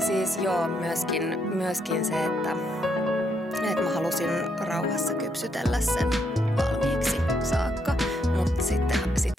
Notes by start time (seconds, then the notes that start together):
Already playing: E3 G#3 B3 E4 F#4 G#4
0.01 F#3 E5
0.15 G#3
0.27 E4
0.38 B3 E4 F#4 G#4
0.49 G#3 B4
0.85 F#4
0.97 F#3
1.08 G#3 B3 E4 F#4 G#4
1.20 E4
1.32 F#4
1.44 G#3
1.67 E4
1.79 G#3
1.90 D#3 F#3 A3 D#4 F#4 A4
2.02 A3
2.13 D#4 B4
2.26 A3 D#4 F#4 A4
2.38 A3
2.73 F#4
2.83 F#3 C#5
2.96 A3 D#4 F#4 A4
3.06 D#4 C#5
3.19 F#4
3.31 A3
3.53 D#4 D#5
3.66 A3
3.77 C#3 E3 G#3 C#4 D#4 E4 G#4 C#5 D#5
3.90 C#4
4.01 D#4
4.13 C#4 D#4 E4 G#4
4.24 C#4 D#5
4.60 E4
4.72 E3
4.83 C#4 D#4 E4 G#4
4.95 D#4
5.07 E4
5.19 C#4
5.42 D#4
5.54 C#4
5.65 A1 A3 B3 C#4 E4 A4, kick, closed hi-hat
5.77 B3
5.88 C#4 B4, closed hi-hat
6.00 A1 B3 C#4 E4 A4, kick
6.12 B3, snare, clap, closed hi-hat
6.36 A2, closed hi-hat
6.48 A4
6.58 A3 C#5, kick, closed hi-hat
6.71 B3 C#4 E4 A4
6.81 F#1 C#4 C#5, closed hi-hat
6.95 A4
7.06 B3, snare, clap, closed hi-hat
7.18 E2
7.28 E1 E3 G#3 B3 E4 F#4 G#4 E5, closed hi-hat
7.41 G#3, closed hi-hat
7.52 F#3 E5, kick, closed hi-hat
7.65 G#3
7.76 E4, closed hi-hat
7.88 E1 B3 E4 F#4 G#4, kick
7.99 G#3 B4, snare, clap, closed hi-hat
8.23 E2, closed hi-hat
8.35 F#4
8.47 F#3, kick, closed hi-hat
8.58 G#3 B3 E4 F#4 G#4
8.70 C#2 E4, closed hi-hat
8.82 F#4
8.93 G#3, snare, clap, closed hi-hat
9.05 B1
9.17 E4, kick, closed hi-hat
9.29 G#3, closed hi-hat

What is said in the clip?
siis joo, myöskin, myöskin se, että, että mä halusin rauhassa kypsytellä sen valmiiksi saakka, mutta sitten sit